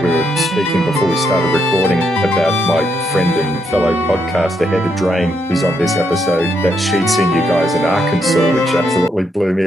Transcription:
X:1
M:6/8
L:1/16
Q:3/8=66
K:Gmix
V:1 name="Violin"
g2 a2 b2 c' d' c' b a2 | g a b c' d'2 g6 | _g6 =g6 | e2 ^f2 g2 a b a g f2 |
g6 e6 |]
V:2 name="Violin"
B6 A6 | G6 B6 | z12 | z12 |
G2 A2 B2 c d c B A2 |]
V:3 name="Viola"
z12 | z12 | _G3 E _E G =E2 D2 C2 | ^C6 D2 E2 ^F2 |
D6 C6 |]
V:4 name="Cello" clef=bass
B,, D, E, ^F, E, D, C,6 | B,,2 G,,2 A,,2 B,, C, D, E, D, C, | _E,,2 =E,,2 _G,,2 =G,, A,, G,, ^F,, E,,2 | ^C,2 A,,2 G,,2 ^F,,2 G,,2 A,,2 |
B,,2 C,2 D,2 E,2 C,2 B,,2 |]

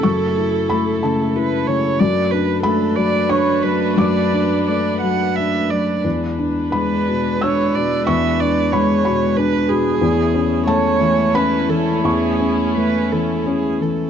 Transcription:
X:1
M:3/4
L:1/8
Q:1/4=90
K:A
V:1 name="Viola"
A4 B c | d B A d c B | d2 d f e d | z2 B2 c d |
e d c2 B G- | G2 c2 B A | G2 B A G A |]
V:2 name="String section"
[A,EA]6 | [A,DB]6- | [A,DB]6 | [G,DB]6- |
[G,DB]6 | [A,CE]6- | [A,CE]6 |]
V:3 name="Felt piano"
c'2 b a3 | z2 b2 c'2 | d'4- d' z | z2 b2 e'2 |
c'2 b b3 | z2 a2 b2 | c'4- c' z |]
V:4 name="Felt piano" clef=bass
[F,,C,] E A, C, E C, | F,, D A, F, D F, | F,, D A, F, D F, | E,, D G, B,, D B,, |
E,, D G, B,, D B,, | E,, C A, E, C E, | E,, C A, E, C E, |]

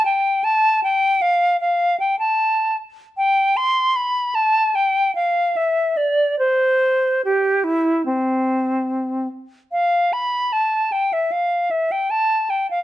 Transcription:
X:1
M:4/4
L:1/16
Q:1/4=75
K:C
V:1 name="Flute"
g2 a2 g2 f2 f2 g a3 z2 | g2 c'2 b2 a2 g2 f2 e2 d2 | c4 G2 E2 C6 z2 | f2 b2 a2 g e f2 e g a2 g f |]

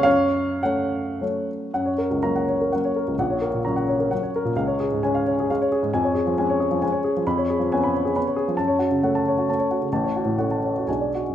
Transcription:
X:1
M:3/4
L:1/16
Q:1/4=130
K:F#m
V:1 name="Grand piano"
[c^e]4 [cf]6 z2 | [K:F#] f c A C,, a f c A f c A C,, | f c A A,, a f c A f c A A,, | e c G G,, g e c G e c G G,, |
g c G E, g c G E, g c G E, | [K:F#m] b c G ^E, g b c G b c G E, | a c F C, f a c F a c F C, | a c F A,, f a c F g d F F,, |]
V:2 name="Grand piano"
F,,4 [A,C]4 [F,A,C]4 | [K:F#] F,,4 [F,A,C]4 [F,A,C]4 | A,,,4 [F,C]4 [F,C]4 | C,,4 [G,C]4 [G,C]4 |
E,,4 [G,C]4 [G,C]4 | [K:F#m] ^E,,4 [B,C]4 [B,C]4 | F,,4 [A,C]4 [A,C]4 | A,,,4 [A,C]4 [B,,,G,D]4 |]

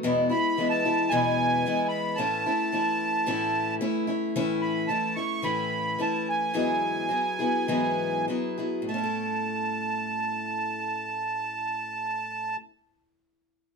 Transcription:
X:1
M:4/4
L:1/16
Q:1/4=107
K:A
V:1 name="Accordion"
z2 b3 a3 g6 b2 | a12 z4 | z2 b2 a2 c'2 b4 a2 g2- | g12 z4 |
a16- | a16 |]
V:2 name="Steel-string acoustic guitar"
[E,,B,,E,G,B,E]2 [E,G,B,E]2 [E,G,B,E]2 [E,G,B,E]2 [E,,B,,E,G,B,E]4 [E,G,B,E]4 | [A,,E,A,CE]2 [A,CE]2 [E,A,CE]4 [A,,E,A,CE]4 [E,A,CE]2 [A,CE]2 | [A,,E,A,CE]4 [E,A,CE]2 [A,CE]2 [A,,E,A,CE]4 [E,A,CE]4 | [G,,E,F,B,EG]4 [F,B,EG]2 [F,B,EG]2 [G,,E,F,B,EG]4 [F,B,EG]2 [F,B,EG]2 |
[A,,A,CEA]16- | [A,,A,CEA]16 |]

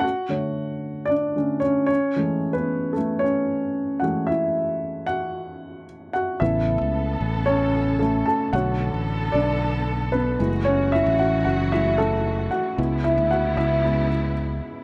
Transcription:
X:1
M:4/4
L:1/16
Q:1/4=113
K:F#m
V:1 name="Grand piano"
[Ff]8 [Dd]4 [Cc]2 [Cc]2- | [Cc]3 [B,B]3 [A,A]2 [Cc]6 [Ff]2 | [Ee]6 [Ff]6 z2 [Ff]2 | [Ee]8 [Cc]4 [A,A]2 [Aa]2 |
[Ff]6 [Dd]6 [B,B]3 z | [Cc]2 [Ee]2 [Ff]2 [Ff]2 e2 [A,A]4 [Ff]2- | [Ff]2 [Ee]2 [Ff]2 [Ee]6 z4 |]
V:2 name="Grand piano"
z2 [D,A,c]8 [D,A,C]2 z4 | [E,G,A,]6 z8 [E,G,A,]2- | [E,G,A,]12- [E,G,A,]2 z2 | [C,A,B,]16 |
[D,A,c]12- [D,A,c]2 [G,A,E]2- | [G,A,E]4 z4 [G,A,E]2 z6 | [G,B,E]2 z6 [G,B,E]2 z6 |]
V:3 name="String section"
z16 | z16 | z16 | [C,B,A]16 |
[D,B,A]12- [D,B,A]2 [E,F,F]2- | [E,F,F]16 | [C,B,E]16 |]
V:4 name="Fingered electric bass" clef=bass
z16 | z16 | z16 | A,,,3 C,,3 A,,,8 z2 |
B,,,3 A,,,3 B,,,8 F,,,2- | F,,,3 A,,,3 F,,,8 z2 | C,,3 D,,3 C,,8 z2 |]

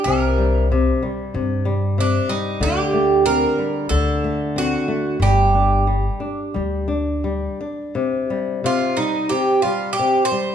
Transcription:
X:1
M:4/4
L:1/8
Q:1/4=92
K:Gm
V:1 name="Bouzouki"
B2 z4 D E | G2 B2 A2 ^F2 | G6 z2 | [K:Cm] z2 F E G F G c |]
V:2 name="Nylon-string guitar" clef=bass
C, G, C, G, C, G, C, G, | D, A, C G, D, A, C A, | G, D G, D G, D G, D | [K:Cm] C, G, C, G, C, G, C, G, |]
V:3 name="Upright bass" clef=bass
C,,4 G,,4 | D,,4 D,,4 | G,,,4 D,,4 | [K:Cm] z8 |]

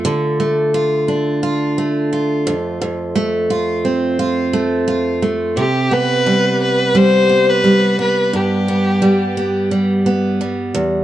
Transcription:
X:1
M:4/4
L:1/16
Q:1/4=87
K:Gmix
V:1 name="Violin"
z16 | z16 | G2 B4 B2 c3 B3 B2 | G6 z8 z2 |]
V:2 name="Steel-string acoustic guitar"
D,2 A,2 F2 D2 F2 A,2 F2 F,,2 | F,,2 A,2 F2 C2 F2 A,2 F2 A,2 | C,2 B,2 G,4 G,2 B,2 G,2 B,2 | G,,2 B,2 G,2 B,2 G,2 B,2 G,2 E,,2 |]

